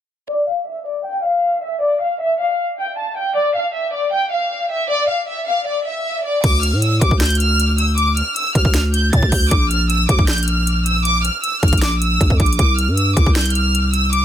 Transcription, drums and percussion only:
6.44 kick, closed hi-hat, crash
6.63 closed hi-hat
6.82 closed hi-hat
7.01 kick, closed hi-hat
7.11 kick
7.20 finger snap, snare, closed hi-hat
7.25 closed hi-hat
7.30 closed hi-hat
7.35 closed hi-hat
7.40 closed hi-hat
7.60 closed hi-hat
7.78 closed hi-hat
7.98 closed hi-hat
8.17 closed hi-hat
8.36 closed hi-hat
8.55 kick, closed hi-hat
8.65 kick
8.74 finger snap, snare, closed hi-hat
8.94 closed hi-hat
9.13 kick, closed hi-hat
9.23 kick
9.32 kick, open hi-hat
9.51 kick, closed hi-hat
9.71 closed hi-hat
9.90 closed hi-hat
10.09 kick, closed hi-hat
10.19 kick
10.27 finger snap, snare, closed hi-hat
10.33 closed hi-hat
10.38 closed hi-hat
10.43 closed hi-hat
10.48 closed hi-hat
10.67 closed hi-hat
10.86 closed hi-hat
11.05 closed hi-hat
11.25 closed hi-hat
11.44 closed hi-hat
11.63 kick, closed hi-hat
11.68 closed hi-hat
11.73 kick, closed hi-hat
11.78 finger snap, closed hi-hat
11.82 snare, closed hi-hat
12.02 closed hi-hat
12.21 kick, closed hi-hat
12.30 kick
12.40 kick, closed hi-hat, open hi-hat
12.46 closed hi-hat
12.53 closed hi-hat
12.59 kick, closed hi-hat
12.79 closed hi-hat
12.97 closed hi-hat
13.17 kick, closed hi-hat
13.26 kick
13.35 finger snap, snare, closed hi-hat
13.41 closed hi-hat
13.46 closed hi-hat
13.50 closed hi-hat
13.55 closed hi-hat
13.75 closed hi-hat
13.94 closed hi-hat
14.13 closed hi-hat

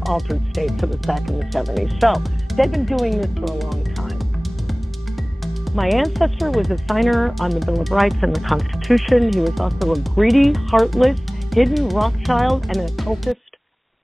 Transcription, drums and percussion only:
0.06 closed hi-hat, claves
0.20 closed hi-hat
0.30 kick, closed hi-hat
0.55 closed hi-hat, high conga
0.68 closed hi-hat, mid tom
0.79 kick, closed hi-hat
0.93 closed hi-hat
1.03 closed hi-hat
1.17 closed hi-hat
1.28 kick, closed hi-hat
1.42 claves
1.52 closed hi-hat
1.66 closed hi-hat
1.77 kick, closed hi-hat
1.90 closed hi-hat, mid tom, high conga
2.01 closed hi-hat
2.15 closed hi-hat
2.25 kick, closed hi-hat
2.39 closed hi-hat
2.50 closed hi-hat, high conga
2.64 closed hi-hat, mid tom
2.74 kick, closed hi-hat, claves
2.88 closed hi-hat
2.99 closed hi-hat
3.12 closed hi-hat, high conga
3.23 kick, closed hi-hat
3.47 closed hi-hat
3.61 closed hi-hat
3.72 kick, closed hi-hat
3.85 closed hi-hat, mid tom, high conga, claves
3.96 closed hi-hat
4.10 closed hi-hat
4.21 kick, closed hi-hat
4.45 closed hi-hat, high conga
4.59 closed hi-hat, mid tom
4.69 kick, closed hi-hat
4.83 closed hi-hat
4.94 closed hi-hat
5.07 closed hi-hat
5.18 kick, closed hi-hat, claves
5.43 closed hi-hat
5.56 closed hi-hat
5.67 kick, closed hi-hat
5.81 closed hi-hat, mid tom, high conga
5.91 closed hi-hat
6.05 closed hi-hat
6.16 kick, closed hi-hat
6.40 closed hi-hat, high conga
6.54 closed hi-hat, mid tom, claves
6.64 kick, closed hi-hat
6.78 closed hi-hat
6.89 closed hi-hat
7.03 closed hi-hat, high conga
7.13 kick, closed hi-hat
7.38 closed hi-hat
7.51 closed hi-hat
7.62 kick, closed hi-hat
7.76 closed hi-hat, mid tom, high conga
7.86 closed hi-hat, claves
8.00 closed hi-hat
8.11 kick, closed hi-hat
8.35 closed hi-hat, high conga
8.49 closed hi-hat, mid tom
8.60 kick, closed hi-hat
8.73 closed hi-hat
8.84 closed hi-hat
8.98 closed hi-hat
9.08 kick, closed hi-hat
9.22 claves
9.33 closed hi-hat
9.46 closed hi-hat
9.57 kick, closed hi-hat
9.71 closed hi-hat, mid tom, high conga
9.81 closed hi-hat
9.95 closed hi-hat
10.06 kick, closed hi-hat
10.30 closed hi-hat, high conga
10.44 closed hi-hat, mid tom
10.55 kick, closed hi-hat, claves
10.68 closed hi-hat
10.79 closed hi-hat
10.93 closed hi-hat, high conga
11.03 kick, closed hi-hat
11.17 closed hi-hat
11.28 closed hi-hat
11.42 closed hi-hat
11.52 kick, closed hi-hat
11.65 snare, closed hi-hat, mid tom, high conga, claves
11.77 snare, closed hi-hat
11.90 closed hi-hat
12.01 kick, snare, closed hi-hat
12.25 closed hi-hat, high conga
12.39 closed hi-hat, mid tom
12.50 kick, closed hi-hat
12.63 snare, closed hi-hat
12.74 closed hi-hat
12.88 closed hi-hat
12.98 kick, snare, closed hi-hat, claves
13.12 snare
13.23 snare, closed hi-hat

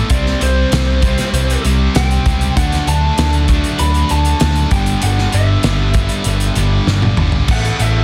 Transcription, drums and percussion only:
0.10 kick, closed hi-hat
0.26 snare
0.41 closed hi-hat
0.72 snare, closed hi-hat
1.02 kick, closed hi-hat
1.18 snare, closed hi-hat
1.34 closed hi-hat
1.50 closed hi-hat
1.65 closed hi-hat
1.95 snare, closed hi-hat
2.11 closed hi-hat
2.26 kick, closed hi-hat
2.41 closed hi-hat
2.57 kick, closed hi-hat
2.72 snare, closed hi-hat
2.87 closed hi-hat
3.18 snare, closed hi-hat
3.33 closed hi-hat
3.48 kick, closed hi-hat
3.64 closed hi-hat
3.79 closed hi-hat
3.94 closed hi-hat
4.09 closed hi-hat
4.25 closed hi-hat
4.40 snare, closed hi-hat
4.56 closed hi-hat
4.71 kick, closed hi-hat
4.86 closed hi-hat
5.02 closed hi-hat
5.18 snare
5.32 closed hi-hat
5.63 snare, closed hi-hat
5.94 kick, closed hi-hat
6.09 closed hi-hat
6.24 closed hi-hat
6.40 closed hi-hat
6.55 closed hi-hat
6.87 snare
7.02 high tom
7.17 mid tom
7.32 floor tom
7.48 kick, crash
7.65 closed hi-hat
7.79 closed hi-hat

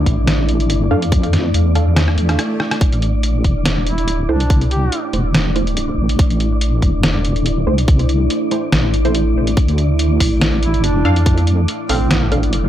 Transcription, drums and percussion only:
0.06 kick, closed hi-hat
0.27 snare, closed hi-hat
0.49 closed hi-hat
0.60 closed hi-hat
0.70 closed hi-hat
1.02 closed hi-hat
1.12 kick, closed hi-hat
1.23 closed hi-hat
1.33 snare, closed hi-hat
1.54 closed hi-hat
1.75 closed hi-hat
1.96 cross-stick, snare, closed hi-hat
2.08 cross-stick
2.18 closed hi-hat
2.29 cross-stick, closed hi-hat
2.39 cross-stick, closed hi-hat
2.60 cross-stick
2.71 cross-stick, closed hi-hat
2.81 kick, closed hi-hat
2.92 closed hi-hat
3.02 closed hi-hat
3.23 closed hi-hat
3.44 kick, closed hi-hat
3.66 snare, closed hi-hat
3.87 closed hi-hat
3.98 closed hi-hat
4.08 closed hi-hat
4.40 closed hi-hat
4.50 kick, closed hi-hat
4.61 closed hi-hat
4.71 closed hi-hat
4.92 closed hi-hat
5.13 closed hi-hat
5.35 snare, closed hi-hat
5.56 closed hi-hat
5.67 closed hi-hat
5.77 closed hi-hat
6.09 closed hi-hat
6.19 kick, closed hi-hat
6.30 closed hi-hat
6.40 closed hi-hat
6.61 closed hi-hat
6.82 kick, closed hi-hat
7.03 snare, closed hi-hat
7.25 closed hi-hat
7.36 closed hi-hat
7.46 closed hi-hat
7.78 closed hi-hat
7.88 kick, closed hi-hat
7.99 closed hi-hat
8.09 closed hi-hat
8.30 closed hi-hat
8.51 closed hi-hat
8.72 snare, closed hi-hat
8.94 closed hi-hat
9.05 closed hi-hat
9.15 closed hi-hat
9.47 closed hi-hat
9.57 kick, closed hi-hat
9.68 closed hi-hat
9.78 closed hi-hat
9.99 closed hi-hat
10.20 kick, open hi-hat
10.41 snare, closed hi-hat
10.63 closed hi-hat
10.74 closed hi-hat
10.84 closed hi-hat
11.16 closed hi-hat
11.26 kick, closed hi-hat
11.38 closed hi-hat
11.47 closed hi-hat
11.68 closed hi-hat
11.89 open hi-hat
12.11 snare, closed hi-hat
12.32 closed hi-hat
12.43 closed hi-hat
12.53 closed hi-hat

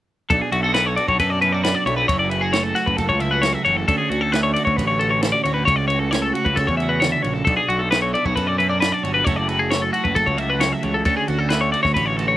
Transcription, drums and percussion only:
0.30 kick, ride
0.52 ride
0.74 snare, ride
0.97 ride
1.08 kick
1.20 kick, ride
1.42 ride
1.64 snare, ride
1.87 ride
2.09 kick, ride
2.31 ride
2.53 snare, ride
2.76 snare, ride
2.88 kick
2.98 kick, ride
3.10 kick
3.20 ride
3.43 snare, ride
3.66 ride
3.88 kick, ride
4.11 ride
4.33 snare, ride
4.56 ride
4.67 kick
4.78 kick, ride
5.01 ride
5.23 snare, ride
5.45 ride
5.68 kick, ride
5.90 ride
6.12 snare, ride
6.35 ride
6.46 kick
6.57 kick, ride
6.68 kick
6.80 ride
7.02 snare, ride
7.24 ride
7.47 kick, ride
7.70 ride
7.92 snare, ride
8.15 ride
8.26 kick
8.37 kick, ride
8.60 ride
8.82 snare, ride
9.05 ride
9.27 kick, ride
9.49 ride
9.71 snare, ride
9.94 ride
10.05 kick
10.16 kick, ride
10.27 kick
10.38 ride
10.61 snare, ride
10.83 ride
11.05 kick, ride
11.28 ride
11.50 snare, ride
11.74 ride
11.85 kick, snare
11.96 kick, ride
12.19 ride

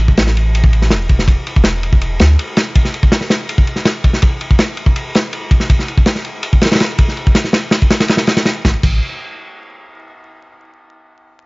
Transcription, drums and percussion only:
0.08 kick
0.17 snare, ride
0.27 snare
0.37 ride
0.55 ride
0.64 kick
0.73 ride
0.82 snare
0.90 snare, ride
1.09 kick, ride
1.19 snare
1.28 kick, ride
1.47 ride
1.56 kick
1.64 snare, ride
1.83 ride
1.93 kick
2.01 ride
2.19 snare, ride
2.39 ride
2.57 snare, ride
2.75 kick, ride
2.85 snare
2.94 ride
3.03 kick
3.12 snare, ride
3.21 snare
3.30 snare, ride
3.49 ride
3.58 kick
3.67 ride
3.76 snare
3.85 snare, ride
4.04 kick, ride
4.13 snare
4.22 kick, ride
4.41 ride
4.51 kick
4.59 snare, ride
4.77 ride
4.86 kick
4.96 ride
5.15 snare, ride
5.33 ride
5.51 kick, ride
5.60 snare
5.70 kick, ride
5.79 snare
5.88 ride
5.97 kick
6.06 snare, ride
6.15 snare
6.25 ride
6.43 ride
6.53 kick
6.62 snare, ride
6.66 snare, ride
6.72 snare, ride
6.75 snare, ride
6.80 snare, ride
6.98 kick, ride
7.08 snare
7.17 ride
7.27 kick
7.35 snare, ride
7.44 snare
7.53 snare, ride
7.71 snare, ride
7.82 kick
7.90 snare, ride
8.00 snare, ride
8.08 snare, ride
8.17 snare, ride
8.27 snare, ride
8.37 snare, ride
8.45 snare, ride
8.65 kick, snare
8.83 kick, crash

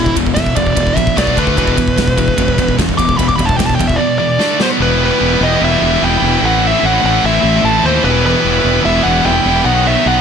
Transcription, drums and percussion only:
0.06 kick
0.16 kick, ride
0.27 kick
0.36 kick, snare, ride
0.46 kick
0.56 kick, ride
0.67 kick
0.77 kick, ride
0.87 kick
0.97 kick, ride
1.07 kick
1.17 kick, snare, ride
1.27 kick
1.37 kick, ride
1.47 kick
1.57 kick, ride
1.67 kick
1.77 kick, ride
1.88 kick
1.98 kick, snare, ride
2.08 kick
2.18 kick, ride
2.28 kick
2.38 kick, ride
2.48 kick
2.58 kick, ride
2.68 kick
2.79 kick, snare, ride
2.89 kick
2.99 kick, ride
3.09 kick
3.19 kick, ride
3.29 kick
3.39 kick, ride
3.49 kick
3.59 kick, snare, ride
3.69 kick
3.79 kick, ride
3.89 kick
4.40 snare
4.60 snare

